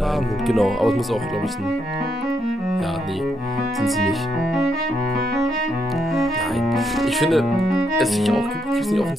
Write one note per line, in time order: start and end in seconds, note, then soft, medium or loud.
0.14 0.37 B2 soft
0.40 0.60 A#3 soft
0.62 0.82 B3 soft
0.82 1.01 C#4 soft
1.01 1.20 B2 soft
1.21 1.41 D#3 soft
1.43 1.62 B3 soft
1.62 1.80 C#4 soft
1.82 2.00 D#3 soft
2.01 2.19 B3 soft
2.22 2.40 C#4 soft
2.41 2.59 A#3 soft
2.60 2.78 F#3 soft
2.80 2.98 E3 soft
2.99 3.18 D#3 soft
3.18 3.36 C#3 soft
3.36 3.56 B2 medium
3.58 3.77 B3 medium
3.76 3.96 C#4 medium
3.94 4.15 D#4 medium
4.14 4.34 B2 medium
4.35 4.55 E3 medium
4.53 4.74 C#4 medium
4.75 4.94 D#4 medium
4.93 5.12 B2 medium
5.15 5.33 B3 medium
5.33 5.52 C#4 medium
5.51 5.70 D#4 medium
5.71 5.90 B2 medium
5.91 6.10 E3 medium
6.11 6.31 C#4 medium
6.30 6.50 D#4 medium
6.52 6.72 A#2 medium
6.74 6.93 B3 medium
6.95 7.12 C#4 medium
7.14 7.31 D#4 medium
7.32 7.49 A#2 medium
7.52 7.69 F#3 medium
7.71 7.88 C#4 medium
7.89 8.07 D#4 medium
8.08 8.26 G#2 medium
8.27 8.46 A#3 medium
8.48 8.67 B3 medium
8.66 8.85 C#4 soft
8.84 9.04 G#3 soft
9.03 9.16 E3 soft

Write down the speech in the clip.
Marvel. nein, genau, aber es muss auch, glaube ich, ein. Ja, nee, sind sie nicht. Nein. Ich finde, es sich auch, gibt es nicht auch ein